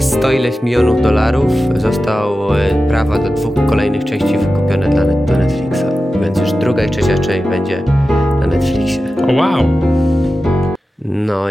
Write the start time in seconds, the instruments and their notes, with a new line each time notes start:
0.11 fingered electric bass A1, nylon-string guitar A3 D#4 G4 C5
0.76 fingered electric bass D#2, nylon-string guitar C4 F#4 A#4
0.97 fingered electric bass D2, nylon-string guitar D3
1.40 fingered electric bass A#1, nylon-string guitar C4 F#4 A#4
1.83 fingered electric bass G1, nylon-string guitar G3 A#3 F4 A4
2.49 fingered electric bass D2, nylon-string guitar A#3 F4 A4
2.70 fingered electric bass D2, nylon-string guitar D3
3.13 fingered electric bass A1, nylon-string guitar A#3 F4 A4
3.56 fingered electric bass D2, nylon-string guitar D3 C4 F4 G#4
4.20 fingered electric bass G#2, nylon-string guitar F3 B3 D4
4.40 fingered electric bass G1, nylon-string guitar G2
4.84 fingered electric bass D2, nylon-string guitar F3 B3 D4
5.27 fingered electric bass C2, nylon-string guitar C3 F3 A#3 D#4
5.71 nylon-string guitar F3 A#3 D#4
6.13 nylon-string guitar G2, fingered electric bass G2
6.35 fingered electric bass G2, nylon-string guitar F3 A#3 D#4
6.79 fingered electric bass G1
7.00 fingered electric bass F#1, nylon-string guitar F#3 A#3 E4 G#4
7.44 nylon-string guitar A#3 E4 G#4
7.86 fingered electric bass C#2, nylon-string guitar C#3
8.08 fingered electric bass C#2, nylon-string guitar A#3 E4 G#4
8.51 fingered electric bass F#1, nylon-string guitar C4 F4 A#4
8.73 fingered electric bass G#1, nylon-string guitar G#3
9.16 nylon-string guitar C4 F4 A#4
9.59 fingered electric bass D#2, nylon-string guitar D#3
9.81 fingered electric bass D#2, nylon-string guitar C4 F4 A#4
10.24 fingered electric bass G#1
10.44 fingered electric bass F#1, nylon-string guitar F#3 A#3 E4 G#4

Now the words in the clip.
100 ileś milionów dolarów został e, prawa do dwóch kolejnych części wykupione dla net, do Netflixa. Więc już druga i trzecia część będzie na Netflixie. O wow! No,